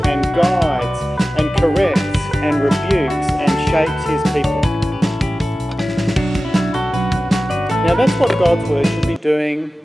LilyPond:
<<
  \new Staff \with { instrumentName = "Clean electric guitar" } { \time 4/4 \key b \minor \tempo 4 = 157 fis'4 fis'4 d''4 b'4 | g'8. d''16 b'4 b'8 e'8 e'4 | fis'4 a'4 b'8 a'8 fis'8 d'8 | cis'2. r4 |
r4 e'8 fis'4. fis'4 | a'8 b'2 r4. | }
  \new Staff \with { instrumentName = "Clean electric guitar" } { \time 4/4 \key b \minor <d' fis'>8. <cis' e'>16 <d' fis'>8 <fis' a'>8 <fis' b'>4. <b' d''>8 | <d' g'>8. <d' fis'>16 <d' g'>8 <g' b'>8 <d' g'>4 <fis' a'>4 | <d' fis'>8. <cis' e'>16 <d' fis'>8 <e' g'>8 <fis' a'>4. <a' cis''>8 | <e' b'>8. <g' b'>16 <e' a'>8 <e' g'>8 <e' a'>4 <cis' e'>4 |
<d' fis'>8. <cis' e'>16 <d' fis'>8 <fis' a'>8 <fis' b'>4. <b' d''>8 | <e' a'>8. <e' g'>16 <e' a'>8 <a' cis''>8 <e' a'>4 <e' b'>4 | }
  \new Staff \with { instrumentName = "Steel-string acoustic guitar" } { \time 4/4 \key b \minor r1 | r1 | r1 | r1 |
<b, fis cis' d' fis'>8 <cis' d' fis'>8 <fis cis' d' fis'>8 <cis' d' fis'>8 <b, fis cis' d' fis'>8 <cis' d' fis'>8 <fis cis' d' fis'>8 <cis' d' fis'>8 | <a cis' e' b'>8 <cis' e' b'>8 <a cis' e' b'>8 <cis' e' b'>8 <a cis' e' b'>8 <cis' e' b'>8 <a cis' e' b'>8 <cis' e' b'>8 | }
  \new Staff \with { instrumentName = "Fingered electric bass" } { \clef bass \time 4/4 \key b \minor b,,4 b,,8 b,,8 b,,8 cis,8 b,,8 b,,8 | g,,4 g,,8 g,,8 g,,8 a,,8 g,,8 d,8~ | d,4 d,8 d,8 d,8 d,8 d,8 d,8 | a,,4 a,,8 a,,8 a,,8 b,,8 a,,8 a,,8 |
b,,4 b,,8 b,,8 b,,8 b,,8 b,,8 g,,8 | a,,4 a,,8 a,,8 a,,8 a,,8 a,,8 a,,8 | }
  \new DrumStaff \with { instrumentName = "Drums" } \drummode { \time 4/4 <hh bd>8 <hh bd>8 <hh sn>8 <hh bd>8 hh8 hh8 <hh sn>8 <hh bd>8 | <hh bd>8 <hh bd sn>8 <hh sn>8 <hh bd>8 <hh bd>8 hh8 <hh sn>8 <hh bd>8 | hh8 <hh bd>8 <hh sn>8 <hh bd>8 hh8 hh8 <hh sn>8 <hh bd>8 | <hh bd>8 <hh bd>8 <hh sn>8 <hh bd>8 <hh bd>8 hh8 sn16 sn16 sn16 sn16 |
<cymc bd>8 <hh bd sn>8 <hh sn>8 hh8 hh8 <hh bd>8 <hh sn>8 hh8 | hh8 <hh bd>8 <hh sn>8 hh8 <hh bd>8 hh8 <hh sn>8 <hh bd>8 | }
>>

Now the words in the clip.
and guides and corrects and rebukes and shapes his people. Now, that's what God's word should be doing